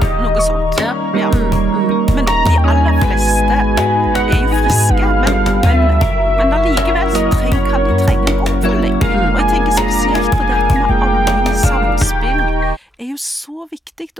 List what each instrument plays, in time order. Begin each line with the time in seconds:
Already playing: clean electric guitar A#4
0.01 808-style bass D#1, clean electric guitar D#3 G4, analog synth pad G3 D#5 A#5 C#6, soft synth lead D#5, cajon bass
0.39 synth pluck C#6, cajon slap
0.76 clean electric guitar A#3 C#4, cajon slap
1.14 synth keys G3 A#3 C#4 D#4 A#4, clean electric guitar A#3
1.33 808-style bass D#1, cajon bass
1.52 clean electric guitar A#3, cajon bass
1.88 synth keys G3 A#3 C#4 D#4 A#4, cajon slap
2.08 808-style bass D#1, cajon bass
2.26 soft synth lead A#5, synth pluck C#6, cajon slap
2.45 808-style bass D#2, cajon bass, cajon slap
2.58 soft synth lead G5
2.64 synth keys G3 A#3 C#4 D#4 C#5, clean electric guitar C#4, soft synth lead G#5, synth pluck D#6
2.88 synth pluck A#6
3.01 808-style bass G#1, synth keys G#3 B3 D#4 F#4 B4, clean electric guitar G#3 B4, analog synth pad F#4 G#4 B5, cajon bass
3.38 cajon slap
3.76 808-style bass G#2, clean electric guitar D#4 F#4 B4, cajon slap
4.05 808-style bass G#1
4.13 synth keys G#3 B3 D#4 F#4 B4, clean electric guitar D#4, soft synth lead F#5, cajon slap
4.32 808-style bass G#1, cajon bass
4.51 clean electric guitar D#4, soft synth lead G#5, cajon slap
4.70 808-style bass G#2, cajon bass
4.88 808-style bass G1, synth keys G#3 B3 D#4 F#4 B4, soft synth lead F5, cajon slap
5.25 synth keys G3 B3 D4 F4 A4, clean electric guitar G3, analog synth pad F4 A4 G5, cajon slap
5.46 cajon slap
5.63 808-style bass D2, clean electric guitar F4, soft synth lead E5, cajon bass
5.73 cajon slap
5.82 cajon slap
5.92 cajon slap
6.01 808-style bass F#1, clean electric guitar F#3 A#4, analog synth pad E4 A#4 F#5 C#6, cajon bass
6.38 synth pluck C#6, cajon slap
6.76 clean electric guitar C#4 E4 A#4, cajon slap
7.13 synth keys F#3 A#3 C#4 E4 A#4, clean electric guitar C#4, soft synth lead D#5, cajon slap
7.32 808-style bass F#1, cajon bass
7.51 808-style bass F#1, clean electric guitar C#4, soft synth lead C#5, cajon bass
7.88 808-style bass F#2, synth keys F#3 A#3 C#4 E4 A#4, cajon slap
8.08 808-style bass F#1, cajon bass
8.27 cajon slap
8.46 cajon slap
8.63 synth keys F#3 A#3 C#4 E4 C#5, clean electric guitar E4, cajon slap
8.73 cajon slap
8.82 cajon slap
8.92 cajon slap
9.01 808-style bass F1, clean electric guitar F3 G#4, synth keys G#3 A#3 C#4 F4 A#4, analog synth pad G#4 F5 A#5 D6, soft synth lead F5, cajon bass
9.09 synth keys D4
9.38 soft synth lead G#5, synth pluck D6, cajon slap
9.76 clean electric guitar A#3 D4 G#4, soft synth lead A#5, cajon slap
10.13 synth keys G#3 A#3 D4 F4 A#4, clean electric guitar A#3, soft synth lead G#5, cajon slap
10.32 808-style bass F1, cajon bass
10.51 clean electric guitar A#3, synth pluck G6, cajon slap
10.70 808-style bass F1, cajon bass
10.76 synth pluck A#6
10.88 808-style bass F1, synth keys G#3 A#3 D4 F4 G#4, soft synth lead G5, cajon slap
11.27 cajon slap
11.46 cajon slap
11.63 808-style bass F1, clean electric guitar D4, soft synth lead F5, cajon bass
11.73 cajon slap
11.83 cajon slap
11.92 cajon slap
12.01 808-style bass D#1, clean electric guitar D#3 G4, analog synth pad G4 D#5 C#6, soft synth lead G5, cajon bass
12.38 synth pluck G6, cajon slap
12.62 synth pluck A#6